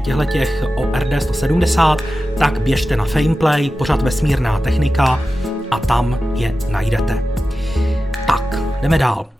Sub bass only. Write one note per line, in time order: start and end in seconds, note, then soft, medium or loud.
0.00 0.79 F#1 medium
0.83 1.56 F#1 medium
1.60 1.81 C#2 medium
1.79 3.30 F#1 medium
3.91 4.64 F#1 medium
4.68 5.22 C#2 medium
5.26 5.43 F#1 loud
5.83 6.95 F#1 medium
6.99 7.72 F#1 medium
7.75 7.96 C#2 medium
7.95 9.01 F#1 medium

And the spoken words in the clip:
těchto o RD-170, tak běžte na Fameplay, pořád vesmírná technika a tam je najdete. Tak, jdeme dál.